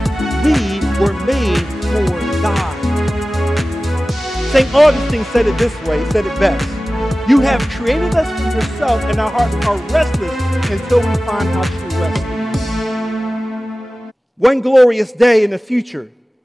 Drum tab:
CC |----------------|----------------|----------------|----------------|
HH |x-o-x-o-x-o-x-o-|x-o-x-o-x-o-x-o-|x-x-x-x-x-x-x-x-|x-x-x-x-x-x-x-x-|
SH |xxxxxxxxxxxxxxxx|xxxxxxxxxxxxxxxx|----------------|----------------|
CP |----x-------x---|----x-------x---|----x-------x---|----x-------x---|
SD |----------------|----------------|----------------|----------------|
BD |o---o---o---o---|o---o---o---o---|o---o---o---o---|o---o---o---o---|

CC |----------------|----------------|---x------------|
HH |x-o-x-o-x-o-x-o-|x-o-x-o-x-o-x-o-|----------------|
SH |xxxxxxxxxxxxxxxx|xxxxxxxxxxxxxxxx|----------------|
CP |----x-------x---|----x-------x---|----------------|
SD |----------------|----------------|o---------------|
BD |o---o---o---o---|o---o---o---o---|o--o------------|